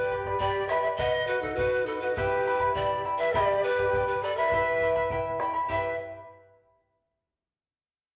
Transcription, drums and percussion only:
0.10 bombo low soft
0.25 bombo low medium
0.40 bombo low medium
0.69 bombo rim soft
0.98 bombo low medium
1.43 bombo low soft
1.58 bombo low medium
2.17 bombo low medium
2.60 bombo low medium
2.75 bombo low medium
3.34 bombo low medium
3.79 bombo low medium
3.93 bombo low medium
4.52 bombo low medium
4.81 bombo low soft
4.96 bombo low soft
5.10 bombo low medium
5.40 bombo rim soft
5.69 bombo low medium

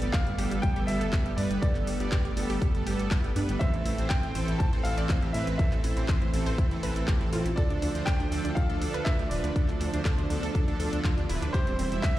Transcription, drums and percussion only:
0.02 closed hi-hat medium
0.13 kick loud
0.13 clap loud
0.13 closed hi-hat medium
0.27 closed hi-hat soft
0.38 open hi-hat loud
0.51 closed hi-hat medium
0.63 kick loud
0.63 closed hi-hat medium
0.76 closed hi-hat soft
0.88 open hi-hat loud
1.01 closed hi-hat medium
1.13 kick loud
1.13 clap loud
1.13 closed hi-hat medium
1.26 closed hi-hat soft
1.38 open hi-hat loud
1.51 closed hi-hat medium
1.62 kick loud
1.62 closed hi-hat medium
1.75 clap soft
1.75 closed hi-hat soft
1.87 open hi-hat loud
2.00 closed hi-hat medium
2.12 kick loud
2.12 clap loud
2.12 closed hi-hat medium
2.25 closed hi-hat soft
2.37 open hi-hat loud
2.50 open hi-hat medium
2.62 kick loud
2.62 closed hi-hat medium
2.75 closed hi-hat soft
2.87 open hi-hat loud
2.99 closed hi-hat medium
3.11 kick loud
3.11 clap loud
3.11 closed hi-hat medium
3.24 closed hi-hat soft
3.36 open hi-hat loud
3.49 closed hi-hat medium
3.61 kick loud
3.61 closed hi-hat medium
3.74 closed hi-hat soft
3.86 open hi-hat loud
3.98 closed hi-hat medium
4.10 kick loud
4.10 clap loud
4.10 closed hi-hat medium
4.23 closed hi-hat soft
4.35 open hi-hat loud
4.48 closed hi-hat medium
4.60 kick loud
4.60 closed hi-hat medium
4.73 closed hi-hat soft
4.85 open hi-hat loud
4.98 closed hi-hat medium
5.09 kick loud
5.09 clap loud
5.09 closed hi-hat medium
5.22 closed hi-hat soft
5.34 open hi-hat loud
5.47 closed hi-hat medium
5.59 kick loud
5.59 closed hi-hat medium
5.72 clap soft
5.72 closed hi-hat soft
5.84 open hi-hat loud
5.97 closed hi-hat medium
6.08 kick loud
6.08 clap loud
6.08 closed hi-hat medium
6.22 closed hi-hat soft
6.34 open hi-hat loud
6.46 open hi-hat medium
6.58 kick loud
6.58 closed hi-hat medium
6.71 closed hi-hat soft
6.83 open hi-hat loud
6.96 closed hi-hat soft
7.08 kick loud
7.08 clap loud
7.08 closed hi-hat medium
7.21 closed hi-hat soft
7.33 open hi-hat loud
7.46 closed hi-hat medium
7.57 kick loud
7.57 closed hi-hat medium
7.70 closed hi-hat soft
7.82 open hi-hat loud
7.95 closed hi-hat medium
8.07 kick loud
8.07 clap loud
8.07 closed hi-hat medium
8.20 closed hi-hat soft
8.32 open hi-hat loud
8.45 closed hi-hat medium
8.57 kick loud
8.57 closed hi-hat soft
8.70 closed hi-hat soft
8.82 open hi-hat loud
8.94 closed hi-hat medium
9.06 kick loud
9.06 clap loud
9.06 closed hi-hat medium
9.19 closed hi-hat soft
9.31 open hi-hat loud
9.44 closed hi-hat medium
9.56 kick loud
9.56 closed hi-hat medium
9.68 clap soft
9.68 closed hi-hat soft
9.81 open hi-hat loud
9.94 closed hi-hat medium
10.05 kick loud
10.05 clap loud
10.05 closed hi-hat medium
10.19 closed hi-hat soft
10.30 open hi-hat loud
10.43 open hi-hat medium
10.55 kick loud
10.55 closed hi-hat medium
10.68 closed hi-hat soft
10.80 open hi-hat loud
10.93 closed hi-hat medium
11.04 kick loud
11.04 clap loud
11.04 closed hi-hat medium
11.18 closed hi-hat soft
11.29 open hi-hat loud
11.42 closed hi-hat medium
11.54 kick loud
11.54 closed hi-hat medium
11.67 closed hi-hat soft
11.79 open hi-hat loud
11.92 closed hi-hat medium
12.03 kick loud
12.03 clap loud
12.03 closed hi-hat medium

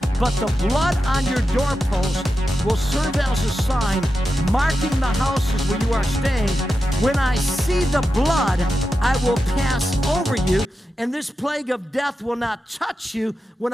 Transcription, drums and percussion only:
0.03 kick loud
0.03 closed hi-hat medium
0.15 closed hi-hat medium
0.25 open hi-hat medium
0.25 open hi-hat loud
0.37 closed hi-hat soft
0.37 closed hi-hat medium
0.47 kick loud
0.47 snare loud
0.47 closed hi-hat medium
0.59 closed hi-hat medium
0.70 closed hi-hat medium
0.70 open hi-hat medium
0.81 closed hi-hat medium
0.92 kick loud
0.92 closed hi-hat medium
1.04 snare soft
1.04 closed hi-hat medium
1.14 closed hi-hat medium
1.14 open hi-hat loud
1.26 snare medium
1.26 closed hi-hat medium
1.36 kick loud
1.36 snare loud
1.36 closed hi-hat medium
1.48 snare soft
1.48 closed hi-hat medium
1.59 closed hi-hat medium
1.59 open hi-hat loud
1.70 closed hi-hat medium
1.81 kick loud
1.81 closed hi-hat medium
1.92 snare medium
1.92 closed hi-hat medium
2.03 closed hi-hat medium
2.03 open hi-hat loud
2.15 closed hi-hat medium
2.25 kick loud
2.25 snare loud
2.25 closed hi-hat medium
2.37 closed hi-hat medium
2.48 closed hi-hat medium
2.48 open hi-hat loud
2.59 closed hi-hat soft
2.70 kick loud
2.70 closed hi-hat medium
2.81 closed hi-hat medium
2.81 closed hi-hat soft
2.92 snare soft
2.92 closed hi-hat medium
2.92 open hi-hat loud
3.04 closed hi-hat soft
3.13 kick loud
3.13 snare loud
3.13 closed hi-hat medium
3.26 closed hi-hat medium
3.26 closed hi-hat soft
3.36 closed hi-hat medium
3.36 open hi-hat medium
3.48 closed hi-hat medium
3.59 kick loud
3.59 closed hi-hat medium
3.70 closed hi-hat medium
3.81 open hi-hat loud
3.81 open hi-hat medium
3.92 closed hi-hat soft
4.03 kick loud
4.03 snare loud
4.03 closed hi-hat medium
4.15 closed hi-hat soft
4.25 closed hi-hat medium
4.25 open hi-hat medium
4.37 closed hi-hat medium
4.48 kick loud
4.48 closed hi-hat medium
4.59 snare soft
4.59 closed hi-hat medium
4.70 closed hi-hat medium
4.70 open hi-hat loud
4.81 snare soft
4.81 closed hi-hat soft
4.92 kick loud
4.92 snare loud
4.92 closed hi-hat medium
5.04 snare soft
5.04 closed hi-hat soft
5.14 closed hi-hat medium
5.14 open hi-hat medium
5.26 closed hi-hat medium
5.36 kick loud
5.36 closed hi-hat medium
5.48 snare soft
5.48 closed hi-hat soft
5.59 closed hi-hat medium
5.59 open hi-hat loud
5.70 closed hi-hat medium
5.80 kick loud
5.80 snare loud
5.80 closed hi-hat medium
5.93 closed hi-hat medium
6.03 closed hi-hat medium
6.03 open hi-hat medium
6.15 closed hi-hat soft
6.25 kick loud
6.25 closed hi-hat medium
6.37 closed hi-hat medium
6.37 closed hi-hat soft
6.48 snare soft
6.48 closed hi-hat medium
6.48 open hi-hat loud
6.59 closed hi-hat soft
6.69 kick loud
6.69 snare loud
6.69 closed hi-hat medium
6.81 closed hi-hat medium
6.81 closed hi-hat soft
6.92 closed hi-hat medium
6.92 open hi-hat medium
7.04 closed hi-hat soft
7.14 kick loud
7.14 closed hi-hat medium
7.26 closed hi-hat soft
7.36 open hi-hat loud
7.36 open hi-hat medium
7.48 closed hi-hat medium
7.48 closed hi-hat soft
7.58 kick loud
7.58 snare loud
7.58 closed hi-hat medium
7.70 closed hi-hat medium
7.81 closed hi-hat medium
7.81 open hi-hat medium
7.92 closed hi-hat medium
8.03 kick loud
8.03 closed hi-hat medium
8.14 snare medium
8.14 closed hi-hat medium
8.25 closed hi-hat medium
8.25 open hi-hat loud
8.37 snare soft
8.37 closed hi-hat medium
8.48 kick loud
8.48 snare loud
8.48 closed hi-hat medium
8.59 snare soft
8.59 closed hi-hat medium
8.69 closed hi-hat medium
8.69 open hi-hat medium
8.81 closed hi-hat soft
8.92 kick loud
8.92 closed hi-hat medium
9.04 snare medium
9.04 closed hi-hat medium
9.14 closed hi-hat medium
9.14 open hi-hat loud
9.26 closed hi-hat medium
9.36 kick loud
9.36 snare loud
9.36 closed hi-hat medium
9.48 closed hi-hat medium
9.58 closed hi-hat medium
9.58 open hi-hat medium
9.70 closed hi-hat medium
9.81 closed hi-hat medium
9.93 closed hi-hat medium
9.93 closed hi-hat soft
10.03 snare medium
10.03 closed hi-hat medium
10.03 open hi-hat loud
10.15 closed hi-hat soft
10.25 closed hi-hat medium
10.37 closed hi-hat medium
10.47 closed hi-hat medium
10.47 open hi-hat medium
10.59 snare soft
10.59 closed hi-hat medium

